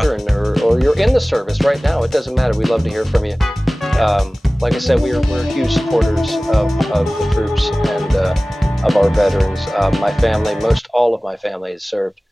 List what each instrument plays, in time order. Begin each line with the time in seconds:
0.03 kick, closed hi-hat, muted conga
0.18 muted fingered electric bass stroke, closed hi-hat
0.29 fingered electric bass B1, kick, closed hi-hat, muted conga, high conga
0.45 closed hi-hat
0.55 snare, muted conga
0.69 fingered electric bass E2, closed hi-hat, high conga
0.81 kick, open hi-hat, muted conga, low conga
0.95 fingered electric bass F#1, snare, closed hi-hat
1.07 fingered electric bass E1, kick, closed hi-hat, muted conga
1.23 closed hi-hat
1.33 closed hi-hat, muted conga
1.49 fingered electric bass G#1, closed hi-hat
1.60 snare, muted conga
1.74 snare, closed hi-hat, high conga
1.84 fingered electric bass E1, kick, closed hi-hat, muted conga, low conga
1.99 closed hi-hat, low conga
2.11 closed hi-hat, muted conga
2.26 muted fingered electric bass stroke, closed hi-hat
2.37 fingered electric bass B1, kick, closed hi-hat, muted conga, high conga
2.53 closed hi-hat
2.63 snare, muted conga
2.77 fingered electric bass E2, closed hi-hat, high conga
2.89 open hi-hat, muted conga, low conga
3.04 fingered electric bass F#1, snare, closed hi-hat
3.15 fingered electric bass E1, kick, closed hi-hat, muted conga
3.30 closed hi-hat
3.40 horn section B3 F#4 G#4 B4, kick, closed hi-hat, muted conga
3.56 fingered electric bass G#1, closed hi-hat
3.67 snare, muted conga
3.81 horn section C#4 F#4 G#4 C#5, snare, closed hi-hat, high conga
3.92 fingered electric bass E1, kick, closed hi-hat, low conga
4.07 closed hi-hat, low conga
4.19 kick, closed hi-hat, muted conga
4.34 muted fingered electric bass stroke, closed hi-hat
4.45 fingered electric bass B1, kick, closed hi-hat, muted conga, high conga
4.60 closed hi-hat
4.70 tonewheel organ B3, snare
4.86 fingered electric bass E2, closed hi-hat, high conga
4.97 tonewheel organ D4, kick, open hi-hat, muted conga, low conga
5.12 fingered electric bass F#1, snare, closed hi-hat
5.23 fingered electric bass E1, string section D3 E3 G#3 D4, kick, crash, muted conga
5.39 closed hi-hat
5.50 tonewheel organ E4, closed hi-hat, muted conga
5.63 fingered electric bass G#1, closed hi-hat
5.76 snare
5.90 snare, closed hi-hat, high conga
6.01 fingered electric bass E1, tonewheel organ E4, kick, closed hi-hat, muted conga, low conga
6.16 closed hi-hat, low conga
6.28 closed hi-hat, muted conga
6.42 muted fingered electric bass stroke, closed hi-hat
6.54 fingered electric bass B1, kick, closed hi-hat, muted conga, high conga
6.69 closed hi-hat
6.79 tonewheel organ G4, snare
6.94 fingered electric bass E2, closed hi-hat, high conga
7.06 tonewheel organ G#4, open hi-hat, muted conga, low conga
7.20 fingered electric bass F#1, snare, closed hi-hat
7.32 fingered electric bass E1, kick, closed hi-hat
7.47 closed hi-hat
7.58 kick, closed hi-hat
7.72 fingered electric bass G#1, closed hi-hat
7.84 snare, muted conga
7.98 snare, closed hi-hat, high conga
8.10 fingered electric bass E1, kick, closed hi-hat, low conga
8.25 closed hi-hat, low conga
8.36 kick, closed hi-hat
8.50 muted fingered electric bass stroke, closed hi-hat
8.62 fingered electric bass B1, kick, closed hi-hat, muted conga, high conga
8.77 closed hi-hat
8.89 snare
9.02 fingered electric bass E2, closed hi-hat, high conga
9.14 kick, open hi-hat, low conga
9.29 fingered electric bass F#1, snare, closed hi-hat
9.40 fingered electric bass E1, kick, closed hi-hat
9.56 closed hi-hat
9.67 closed hi-hat, muted conga
9.81 fingered electric bass G#1, closed hi-hat
9.93 snare, muted conga
10.07 snare, closed hi-hat, high conga
10.18 fingered electric bass E1, kick, closed hi-hat, muted conga, low conga
10.33 closed hi-hat, low conga
10.45 closed hi-hat, muted conga
10.59 muted fingered electric bass stroke, closed hi-hat
10.70 fingered electric bass B1, kick, closed hi-hat, muted conga, high conga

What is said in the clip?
veteran, or, or you're in the service right now, it doesn't matter. We'd love to hear from you. Yeah. Um, like I said, we're we're huge supporters of of the troops and uh, of our veterans. Uh, my family, most all of my family, has served.